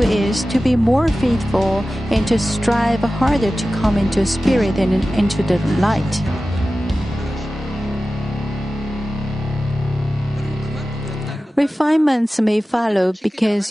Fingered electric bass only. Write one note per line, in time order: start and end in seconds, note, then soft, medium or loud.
0.02 0.51 B1 medium
0.55 1.04 C#1 medium
1.08 2.12 C#1 loud
2.16 3.24 G#1 medium
3.27 3.81 A1 medium
3.85 4.99 E1 medium
5.02 6.22 G#1 medium
6.26 6.86 B1 medium
6.89 11.22 C#1 medium